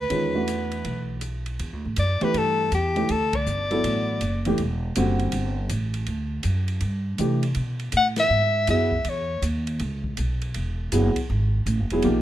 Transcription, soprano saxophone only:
Already playing: B4
2.00 D5
2.24 B4
2.38 A4
2.74 G4
3.11 A4
3.36 D5
7.97 F#5
8.20 E5
8.70 E5
9.09 C#5

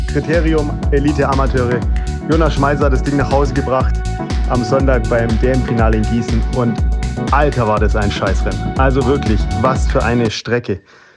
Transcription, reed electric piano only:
0.22 D3 F#3 A3 C#4 E4
0.47 D3 F#3 A3 C#4 E4
0.72 D3 F#3 A3 C#4 E4
0.82 D3 F#3 A3 C#4 E4
1.46 D3 F#3 A3 C#4 E4
1.71 D3 F#3 A3 C#4 E4
2.20 D3 F#3 A3 C#4 E4
2.45 D3 F#3 A3 C#4 A4
2.70 D3 F#3 A3 C#4 F#4
2.95 D3 F#3 A3 C#4 E4
3.20 D3 F#3 A3 C#4 E4
3.45 D3 F#3 A3 C#4 E4
4.19 D3 G3 A3 B3 E4
4.44 D3 G3 A3 B3 E4
4.68 D3 G3 A3 B3 E4
4.79 D3 G3 A3 B3
5.43 D3 G3 A3 B3 F#4
5.68 D3 G3 A3 B3 F#4
6.17 D3 G3 A3 B3 F#4
6.42 D3 G3 A3 B3 A4
6.67 D3 G3 A3 B3 G4
6.92 D3 G3 A3 B3 F#4
7.17 D3 G3 A3 B3 F#4
7.41 D3 G3 A3 B3 F#4
8.16 D3 F#3 A3 C#4 E4
8.41 D3 F#3 A3 C#4 E4
8.65 D3 F#3 A3 C#4 E4
8.75 D3 F#3 A3 C#4 E4
9.40 D3 F#3 A3 C#4 E4
9.64 D3 F#3 A3 C#4 E4
10.14 D3 F#3 A3 C#4 E4

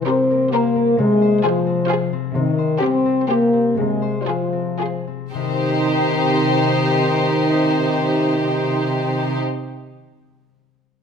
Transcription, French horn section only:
0.07 C4
0.52 A#3
0.99 G#3
1.45 F3
2.35 D#3
2.82 C4
3.28 A#3
3.78 G#3
4.21 G3
4.28 F3
5.35 D#3

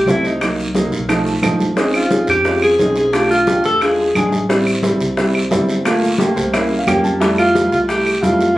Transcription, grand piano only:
0.07 G3 A3 C4
0.41 F#3 A#3 D#4
0.75 F#3 A#3 D#4
1.09 F3 A3 D#4
1.43 F3 A3 D#4
1.77 G#3 C4 C#4 D#4
2.11 G#3 C4 C#4 D#4
2.45 G#3 C4 C#4 F4
2.79 G#3 C4 C#4 D#4
3.13 A3 D4 F4
3.47 A3 D4 G4
3.82 G#3 D4 F4
4.15 G#3 D4 G#4
4.49 G3 C4 E4
4.83 G3 C4 E4
5.17 G3 C4 E4
5.51 G3 C4 E4
5.86 A3 A#3 F4
6.19 A3 A#3 G4
6.36 C5
6.53 A#3 C#4 E4 C#5
6.79 F5
6.87 A#3 C#4 G4 G5
7.04 A5
7.20 G3 A3 E4
7.55 G3 A3 E4
7.89 G3 A3 E4
8.22 G3 A3 E4

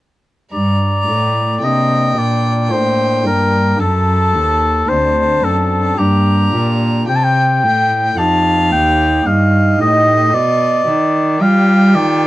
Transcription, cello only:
0.53 G2
1.08 A2
1.63 C3
2.17 A#2
2.71 A2
3.25 G2
3.79 F#2
4.34 D#2
4.88 D2
5.43 F#2
5.98 G2
6.53 A#2
7.09 C3
7.64 A2
8.18 F2
8.72 D#2
9.26 G2
9.79 A2
10.33 B2
10.87 D#3
11.40 G3
11.95 D#3

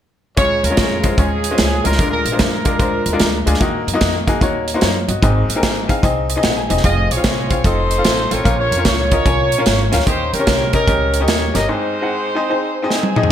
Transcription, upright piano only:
0.37 C#3 G#3 C#4 F4 C#5
0.70 G#3 C#4 F4 C#5
1.03 G#3 C#4 F4 C5
1.17 G#3 C#4 F4 C#5
1.51 G#3 C#4 F4 C5
1.84 G#3 C#4 F4 A#4
1.99 D3 G#3 D4 F4 A#4
2.32 G#3 D4 F4 C5
2.65 G#3 D4 F4 A#4
2.79 G#3 D4 F4 C5
3.12 G#3 D4 F4 A#4
3.46 G#3 D4 F4 G#4
3.60 D#3 A#3 D#4 F#4 D#5
3.94 A#3 D#4 F#4 D#5
4.27 A#3 D#4 F#4 G#4
4.41 A#3 D#4 F#4 C#5
4.74 A#3 D#4 F#4 C5
4.82 F4 C#5
5.08 F#4 D#5
5.22 G#2 C4 D#4 G#4 D#5
5.55 C4 D#4 G#4 A#4
5.88 C4 D#4 G#4 F5
6.02 C4 D#4 G#4 D#5
6.30 D#5
6.36 C4 D#4 G#4 D#5
6.44 F#5
6.57 G#5
6.69 C4 D#4 G#4 D#5
6.83 C4 F4 G#4 F5
7.16 C4 F4 G#4 F5
7.50 C4 F4 G#4 F5
7.64 C4 F4 A4 D#5
7.97 C4 F4 A4 F5
8.30 C4 F4 A4 C5
8.44 A#2 C#4 F4 A#4 F5
8.77 C#4 F4 A#4 C#5
9.11 C#4 F4 A#4 D#5
9.25 C#4 F4 A#4 G#5
9.58 C#4 F4 A#4 F5
9.92 C#4 F4 A#4 F5
10.06 D#3 C#4 G4 A#4 D#5
10.39 C#4 G4 A#4 C#5
10.73 C#4 G4 A#4 D#5
10.87 C#4 G4 A#4 D#5
11.20 C#4 G4 A#4 D#5
11.54 C#4 G4 A#4 D#5
11.68 G#2 C4 D#4 G#4 D#5
12.01 C4 D#4 G#4 F#5
12.35 C4 D#4 G#4 D#5
12.49 C4 D#4 G#4 C5
12.82 C4 D#4 G#4 D#5
13.16 C4 D#4 G#4 D#5

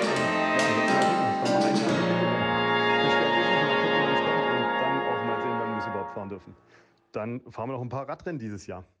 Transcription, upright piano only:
Already playing: F#3 C#4 D#4 F4 A#4
0.88 G3 C4 D#4 F4 A4
1.44 G3 D4 D#4 F4 G4
1.86 A#2 F3 G#3 C#4 D#4 C#5
2.32 D#5
2.39 G#5
2.47 C6
2.56 D#6
2.66 G#6
2.77 C7
2.89 D#7

